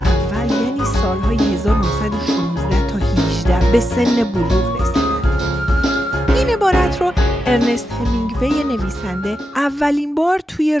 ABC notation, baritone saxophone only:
X:1
M:4/4
L:1/8
Q:"Swing" 1/4=135
K:F#
V:1 name="Baritone saxophone" clef=bass
F,, z2 G,, z2 F,, E,, | G,, z2 A,, z2 G,, E,, | A,, z2 A,, z2 G,, E,, | E,, z2 G,, G,, z G,, z |
F,, z2 G,, z2 F,, E,, | G,, z2 A,, z2 G,, E,, |]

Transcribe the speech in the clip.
اول یعنی سالهای 1916 تا 18 به سن بلوغ رسیدن. این عبارت رو ارنست همینگوی نویسنده اولین بار توی